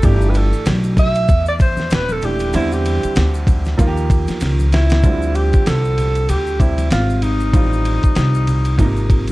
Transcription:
0.02 G1 E3 A3 D4 G4, kick, ride, maracas
0.21 maracas
0.29 B4
0.34 A4, ride, maracas
0.53 maracas
0.65 B1, snare, hi-hat pedal, ride, low conga, maracas
0.84 maracas
0.97 E5, kick, ride, high conga, low conga, maracas
1.15 ride, maracas
1.28 E2, kick, ride, maracas
1.46 D5, maracas
1.59 C5, kick, ride, maracas
1.77 snare, high conga, maracas
1.90 D#1 B4, snare, hi-hat pedal, ride, maracas
2.09 A4, high conga, maracas
2.22 E3 A3 D4 G4, ride, low conga, maracas
2.39 ride, maracas
2.53 E2 D3 G3 C4 E4, ride, maracas
2.72 G4, maracas
2.85 ride, maracas
3.03 muted upright bass stroke, ride, maracas
3.16 D2, snare, hi-hat pedal, ride, low conga, maracas
3.34 maracas
3.47 kick, ride, high conga, low conga, maracas
3.65 snare, maracas
3.78 D#2 D#3 F3 A#3 F4, kick, ride, maracas
3.87 G4
3.97 maracas
4.10 kick, ride, maracas
4.28 muted upright bass stroke, snare, ride, high conga, maracas
4.40 C#2, snare, hi-hat pedal, ride, maracas
4.59 high conga, maracas
4.72 E4, snare, ride, low conga, maracas
4.89 snare, ride, maracas
5.03 D2 D3 F3 G3 C4, kick, ride, maracas
5.22 maracas
5.35 G4, ride, maracas
5.53 kick, ride, maracas
5.66 C2 A4, snare, hi-hat pedal, ride, maracas
5.85 maracas
5.98 ride, low conga, maracas
6.15 ride, maracas
6.29 D2 G4, ride, maracas
6.47 maracas
6.59 C3 G3 C4 E4 G4, kick, ride, maracas
6.78 ride, high conga, maracas
6.91 G#1 F4, snare, hi-hat pedal, ride, maracas
7.10 maracas
7.22 D#4, ride, low conga, maracas
7.40 maracas
7.52 A1 D#3 G3 C4 F4, kick, ride, maracas
7.73 maracas
7.85 ride, maracas
8.03 kick, ride, maracas
8.15 C2, snare, hi-hat pedal, ride, maracas
8.34 maracas
8.47 ride, low conga, maracas
8.65 ride, maracas
8.77 G#1 A#2 F3 A#3 D#4, kick, ride, maracas
8.84 C3
8.97 maracas
9.10 kick, ride, maracas
9.28 ride, high conga, maracas

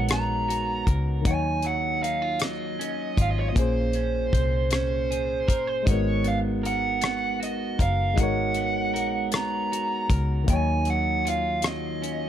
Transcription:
Already playing: A#1 G#3 D#4 F#4 A#4 B4 C#5 F#5
0.09 B3 A#5, cross-stick, closed hi-hat
0.48 F#4, closed hi-hat
0.87 C#2 A#4, kick, closed hi-hat
1.22 D#3 A#3, kick, closed hi-hat
1.26 D#2 D#3 F#3 D#4 G#5
1.31 C#5
1.62 F#3 F#5, closed hi-hat
2.02 D#4 F5, closed hi-hat
2.22 F4
2.40 F#3 D#5, cross-stick, closed hi-hat
2.79 C#4, closed hi-hat
3.17 G#1 F4, kick, closed hi-hat
3.22 F5
3.31 D#5
3.39 C#5
3.49 A#2 D#5
3.55 A#1 A#3 C#4 C5, kick, closed hi-hat
3.59 G#4 C5
3.93 C#4, closed hi-hat
4.33 C2 C5, kick, closed hi-hat
4.71 C#4 C5, cross-stick, closed hi-hat
5.11 G#4, closed hi-hat
5.48 G1 A#4, kick, closed hi-hat
5.67 C5
5.83 G#3 D#4
5.87 G#1 F#4 A#4 C#5, kick, closed hi-hat
5.92 B3
6.24 B3 F5, closed hi-hat
6.63 A#4 F#5, closed hi-hat
7.01 B3, cross-stick, closed hi-hat
7.40 F#4 D#5, closed hi-hat
7.79 F#1 A#4 F5, kick, closed hi-hat
8.14 G#3 D#4
8.18 G#1 F#4 A#4 F#5, kick, closed hi-hat
8.23 C#5
8.54 B3, closed hi-hat
8.94 A#1 A#4, closed hi-hat
9.32 B3, cross-stick, closed hi-hat
9.36 A#5
9.72 F#4, closed hi-hat
10.10 C#2 A#4, kick, closed hi-hat
10.44 D#3 A#3
10.48 D#2 D#3 F#3 D#4 G#5, kick, closed hi-hat
10.53 C#5
10.85 F#3, closed hi-hat
10.90 F#5
11.25 F4, closed hi-hat
11.29 F5
11.62 F#3, cross-stick, closed hi-hat
11.67 D#5
12.02 C#4, closed hi-hat

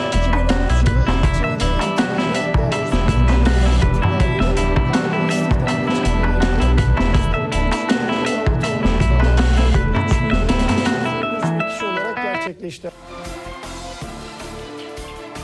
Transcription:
Already playing: E4 D5
0.12 E1 E4, closed hi-hat
0.33 B4, darbuka tek
0.49 F#4, snare, closed hi-hat, darbuka tek
0.69 B1 E4, closed hi-hat, darbuka tek
0.86 B4, kick, closed hi-hat
1.07 E1 E4, snare, darbuka tek
1.23 E1 E3 G3 B3 D4 E4, kick, closed hi-hat, darbuka tek
1.44 E5, darbuka tek
1.60 D1 E4, closed hi-hat
1.79 E4, closed hi-hat, darbuka tek
1.98 F#4, snare, closed hi-hat, darbuka tek
2.18 E4, snare, darbuka tek
2.34 E5, closed hi-hat
2.54 E3, kick, darbuka tek
2.72 E5, closed hi-hat, darbuka tek
2.92 E1 E4, snare, darbuka tek
3.08 B1 E4, kick, closed hi-hat
3.28 B4, snare, darbuka tek
3.45 F#4, snare, open hi-hat, darbuka tek
3.66 E4, snare, darbuka tek
3.82 E1 B4, kick, closed hi-hat
4.02 E4, darbuka tek, darbuka dum
4.20 E4, kick, closed hi-hat, darbuka tek
4.40 E1 E5, snare, darbuka tek
4.57 D1 E4, closed hi-hat
4.76 E4, kick, darbuka tek
4.93 F#4, snare, closed hi-hat, darbuka tek
5.13 E4, darbuka tek
5.30 E5, closed hi-hat
5.50 E3, kick, darbuka tek
5.67 E5, closed hi-hat, darbuka tek
5.87 E4, snare, darbuka tek
6.03 E1 E4, closed hi-hat
6.23 B4, darbuka tek
6.40 F#4, snare, closed hi-hat, darbuka tek
6.60 B1 E4, closed hi-hat, darbuka tek
6.78 B4, kick, closed hi-hat
6.97 E1 E4, snare, darbuka tek
7.14 E1 A3 E4, kick, closed hi-hat, darbuka tek
7.34 E5, darbuka tek
7.52 D1 E4, closed hi-hat
7.71 E4, closed hi-hat, darbuka tek
7.88 F#4, snare, closed hi-hat, darbuka tek
8.09 E4, snare, darbuka tek
8.26 E5, closed hi-hat
8.46 E3, kick, darbuka tek
8.63 E5, closed hi-hat, darbuka tek
8.83 E1 E4, snare, darbuka tek
9.00 B1 E4, kick, closed hi-hat
9.20 B4, snare, darbuka tek
9.37 F#4, snare, open hi-hat, darbuka tek
9.57 E4, snare, darbuka tek
9.74 E1 B4, kick, closed hi-hat
9.95 E4, darbuka tek, darbuka dum
10.11 E4, kick, closed hi-hat, darbuka tek
10.31 E1 E5, snare, darbuka tek
10.49 D1 E4, snare, closed hi-hat
10.59 snare, closed hi-hat
10.68 E4, snare, closed hi-hat, darbuka tek, darbuka dum
10.78 snare, closed hi-hat
10.85 F#4, snare, closed hi-hat, darbuka tek
11.05 E4, darbuka tek
11.23 E5
11.42 E3, darbuka tek
11.60 E5
11.80 E4
11.97 B4
12.17 B3
12.34 E4

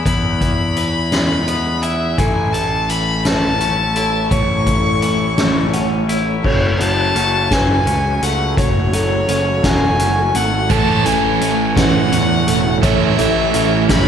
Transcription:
Already playing: E3 G#3 B3 E4
0.04 E2 B5, kick, closed hi-hat
0.41 kick, closed hi-hat
0.76 E3, closed hi-hat
1.12 G#3, snare, closed hi-hat
1.48 B3, closed hi-hat
1.82 E4 E5, closed hi-hat
2.17 A1 A2 A3 E4 A4 C#5 G#5, kick, closed hi-hat
2.53 A5, closed hi-hat
2.89 E3 B5, closed hi-hat
3.25 A3 B4 A5, snare, closed hi-hat
3.60 C#4, closed hi-hat
3.96 E4 A4, closed hi-hat
4.31 A1 A2 C#5 C#6, kick, closed hi-hat
4.67 A4, kick, closed hi-hat
5.02 E3, closed hi-hat
5.38 A3, snare, closed hi-hat
5.73 C#4 F#5, closed hi-hat
6.09 E4, closed hi-hat
6.43 F#1 F#2 A3 F#4 A4 C#5, kick, crash
6.80 F#1 F#3 A5, closed hi-hat
7.15 F#1 C#4, closed hi-hat
7.51 F#1 F#3 B4 G#5, kick, snare, closed hi-hat
7.86 C#2 C#4, closed hi-hat
8.22 C#2 A3 A4 F#5, closed hi-hat
8.57 F#1 F#2 E4 C#5, kick, closed hi-hat
8.93 F#1 F#3 A4, closed hi-hat
9.28 F#1 C#4, closed hi-hat
9.64 E1 F#3 G#5, kick, snare, closed hi-hat
9.99 F#1 C#4 F#5, closed hi-hat
10.35 G#1 A3 F#5, closed hi-hat
10.70 A1 A2 E3 A3 C#4 E4 A4 C#5 A5, kick, closed hi-hat
11.05 A1 E3 G#5, closed hi-hat
11.41 A1 C#4, closed hi-hat
11.76 A1 E3 B4 F#5, kick, snare, closed hi-hat
12.12 E2 C#4, closed hi-hat
12.47 E1 A3 A4, closed hi-hat
12.82 A1 A2 E3 A3 C#4 E4 A4 C#5 E5, kick, closed hi-hat
13.18 A1 E3 A4, closed hi-hat
13.54 A1 C#4, closed hi-hat
13.89 F#1 E3 B5, kick, snare, closed hi-hat

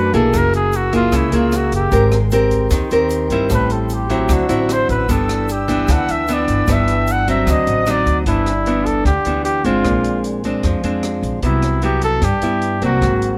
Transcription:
Already playing: F#2 A3 D4 F#4 B4 A5 D6
0.13 B1 A#3 E4 G#4 A4, kick, closed hi-hat, shaker
0.33 F#1 F#3 A#4 G#5 E6, kick, cross-stick, closed hi-hat, shaker
0.37 A#4
0.53 G#4, closed hi-hat, shaker
0.72 F#4, closed hi-hat, shaker
0.93 A#3 E4 F4 G#4, kick, closed hi-hat, shaker
1.12 C#2 C#3, kick, cross-stick, closed hi-hat, shaker
1.16 E4
1.32 C#2 A#3 E4 F4 G#4, closed hi-hat, shaker
1.52 cross-stick, closed hi-hat, shaker
1.56 F#4
1.72 F#1 G4, kick, closed hi-hat, shaker
1.91 G#1 G#3 C4 G4 A#4 G5 C6, kick, closed hi-hat, shaker
2.11 cross-stick, closed hi-hat, shaker
2.31 C4 G4 A#4, closed hi-hat, shaker
2.51 kick, closed hi-hat, shaker
2.70 D#2 D#3, kick, cross-stick, closed hi-hat, shaker
2.90 D#2 C4 G4 A#4, closed hi-hat, shaker
3.10 closed hi-hat, shaker
3.30 G1 G3 C4 E4, kick, closed hi-hat, shaker
3.49 A1 A2 A4, kick, cross-stick, closed hi-hat, shaker
3.54 B4
3.69 A4, closed hi-hat, shaker
3.89 closed hi-hat, shaker
3.94 G4
4.09 F#3 C4 E4, kick, closed hi-hat, shaker
4.28 D2 D3 C5 F#5 E6, kick, cross-stick, closed hi-hat, shaker
4.33 F#4
4.49 A1 F#3 C4 E4, closed hi-hat, shaker
4.69 C5, cross-stick, closed hi-hat, shaker
4.89 A1 B4, kick, closed hi-hat, shaker
5.08 G1 G2 E3 B3 D4 A4 B4 G5, kick, closed hi-hat, shaker
5.28 cross-stick, closed hi-hat, shaker
5.48 G4, closed hi-hat, shaker
5.68 E3 B3 D4, kick, closed hi-hat, shaker
5.88 D2 D3, kick, cross-stick, closed hi-hat, shaker
5.92 F#5
6.08 D2 E5, closed hi-hat, shaker
6.28 E3 B3 D4, closed hi-hat, shaker
6.33 D5
6.48 G1, kick, closed hi-hat, shaker
6.67 G1 G2 E3 B3 D4, kick, cross-stick, closed hi-hat, shaker
6.72 E5
6.88 closed hi-hat, shaker
7.07 closed hi-hat, shaker
7.12 F#5
7.27 F#3 C4 E5, kick, closed hi-hat, shaker
7.46 D2 D3 C5 F#5 D#6, kick, cross-stick, closed hi-hat, shaker
7.51 D#5
7.67 A1, closed hi-hat, shaker
7.86 F#3 C4 D#4, cross-stick, closed hi-hat, shaker
7.91 D5
8.06 D2, kick, closed hi-hat, shaker
8.26 G1 G2 E3 B3 D4 E4, kick, closed hi-hat
8.46 cross-stick, closed hi-hat
8.66 E3 B3 D4, closed hi-hat
8.86 A4, kick, closed hi-hat
9.05 D2 D3 G4, kick, cross-stick, closed hi-hat
9.25 D2 E3 B3 D4, closed hi-hat
9.45 G4, closed hi-hat
9.64 G1 G#3 C4 D4 F4, kick, closed hi-hat
9.84 A#1 A#2, kick, cross-stick, closed hi-hat
10.04 closed hi-hat
10.24 closed hi-hat
10.44 G#3 C4 D4, kick, closed hi-hat
10.63 F2 F3, kick, cross-stick, closed hi-hat
10.84 F2 G#3 C4 D4, closed hi-hat
11.03 cross-stick, closed hi-hat
11.23 A#1, kick, closed hi-hat
11.43 C2 C3 F#3 B3 E4, kick, closed hi-hat
11.62 cross-stick, closed hi-hat
11.82 F#3 B3 E4 G4, closed hi-hat
12.02 A4, kick, closed hi-hat
12.22 G2 G4, kick, cross-stick, closed hi-hat
12.42 G2 B3 E4, closed hi-hat
12.62 closed hi-hat
12.82 C2 F#3 A#3 C4 F#4, kick, closed hi-hat
13.01 G#1 G#2, kick, cross-stick, closed hi-hat
13.22 closed hi-hat

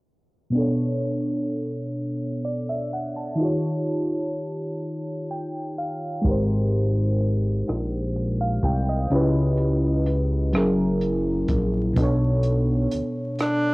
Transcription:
0.50 B2 B3
0.55 D4 A4
0.60 C#5
2.45 D5
2.69 E5
2.93 F#5
3.16 A5
3.35 D#3 D#4
3.40 F4 G4
3.45 C#5
5.31 G5
5.78 F5
6.22 G#1 G#3 D#4, kick, closed hi-hat
6.27 G4 A#4
6.31 C5
6.72 closed hi-hat
7.20 closed hi-hat
7.67 A#1, cross-stick, closed hi-hat
8.16 closed hi-hat
8.41 F5
8.63 C2 G5, kick, closed hi-hat
8.89 D#5
9.10 C#2 C#3 C#4 E4 G4, closed hi-hat
9.15 B4
9.57 closed hi-hat
10.06 closed hi-hat
10.53 F#1 F#3 C#4 E4 G#4, cross-stick, closed hi-hat
10.58 A#4
11.01 closed hi-hat
11.48 A#1, kick, closed hi-hat
11.93 B1 B2 B3, kick, closed hi-hat
11.98 D4 A4
12.03 C#5
12.43 closed hi-hat
12.91 D2, closed hi-hat
13.39 D4, cross-stick, closed hi-hat

